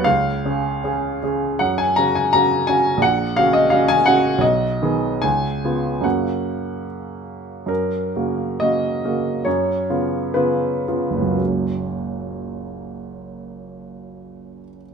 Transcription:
upright piano
0.04 C#2 F5
0.45 C#3 C#4 G#4
0.84 C#3 C#4 G#4
1.23 C#3 C#4 G#4
1.59 F#2 F#5
1.78 G#5
1.96 C#3 C#4 F#4 A#5
2.15 G#5
2.33 C#3 C#4 F#4 A#5
2.67 C#3 C#4 F#4 G#5
2.97 A#1
3.02 F#5
3.37 C#3 C#4 F#4 F5
3.53 D#5
3.70 C#3 C#4 F#4 F5
3.88 G#5
4.06 C#3 C#4 F#4 F#5
4.38 B1 D#5
4.82 D#3 B3 G#4
5.22 C#2 G#5
5.64 C#3 B3 F4
6.01 F#2 C#3 A#3 F#4 F#5
7.66 F#2 A#4
8.16 C#3 A#3 F#4
8.60 C#3 A#3 F#4 D#5
9.05 C#3 A#3 F#4
9.45 F#2 C#5
9.90 C#3 B3 F4
10.34 C#3 B3 F4 B4
10.88 C#3 B3 F4
11.11 F#1
11.16 C#2
11.22 F#3
11.28 A#3
11.33 C#4 F#4

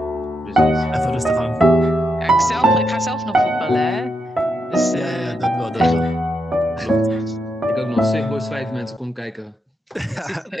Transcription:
upright piano
Already playing: D2 A4 E5
0.56 D#2 D#5 F#5
1.25 D#5
1.61 E2 G4 E5
2.29 B5
2.64 A2 C5 A5
3.35 D#5 F#5
3.69 B2
4.37 E5
4.73 F#3 B3 D#4 D#5
5.43 G5
5.80 E2 B4 F#5
6.52 D5
6.89 A2 E4 C#5
7.62 D5
7.97 A2 E5

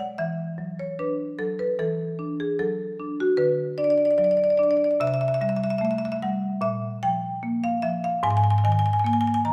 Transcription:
marimba
Already playing: B2 G#3
0.00 F#5
0.18 E3 E5
0.58 F#3
0.79 C#5
0.99 D4 B4
1.39 F#3 A4
1.59 B4
1.79 E3 A4
2.19 D4
2.40 G#4
2.59 F#3 A4
3.00 D4
3.20 F#4
3.37 D3 B4
3.78 D4 D5
3.84 D5
3.90 D5
3.98 D5
4.05 D5
4.11 D5
4.18 F#3 D5
4.24 D5
4.31 D5
4.37 D5
4.44 D5
4.50 D5
4.57 D4 D5
4.63 D5
4.71 D5
4.77 D5
4.84 D5
4.91 D5
5.00 C3 E5
5.07 E5
5.14 E5
5.21 E5
5.28 E5
5.34 E5
5.41 G3 E5
5.49 E5
5.56 E5
5.64 E5
5.70 E5
5.78 A3 E5
5.85 E5
5.91 E5
5.98 E5
6.05 E5
6.12 E5
6.22 G3 F#5
6.61 A#2 E5
7.03 F3 G5
7.43 A#3
7.64 F5
7.82 F3 E5
8.04 F5
8.23 G#2 G#5
8.30 G#5
8.37 G#5
8.44 G#5
8.50 G#5
8.58 G#5
8.64 D#3 G#5
8.72 G#5
8.79 G#5
8.86 G#5
8.93 G#5
8.99 G#5
9.04 A#3 G#5
9.13 G#5
9.21 G#5
9.27 G#5
9.34 G#5
9.45 D#3 A#5

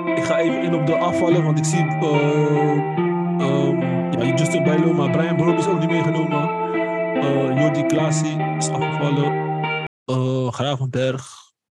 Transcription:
clean electric guitar
Already playing: F3 C5
0.07 E4
0.49 C4
0.90 E4
1.31 D#3
1.73 G4
2.14 A#4
2.56 G4
2.97 F3
3.40 E4
3.81 C4
4.23 E4
4.65 F3
5.06 E4
5.48 A4
5.89 E4
6.31 A4
6.74 E4
7.15 C4
7.57 E4
7.99 D#3
8.39 G4
8.81 A#4
9.23 G4
9.64 A#4

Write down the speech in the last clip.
Ik ga even in op de afvallen, want ik zie eh, ehm, ja, Justin Bijlo, maar Brian Brobby is ook niet meegenomen. Eh Jordi Klaasie is afgevallen. Eh Gravenberg.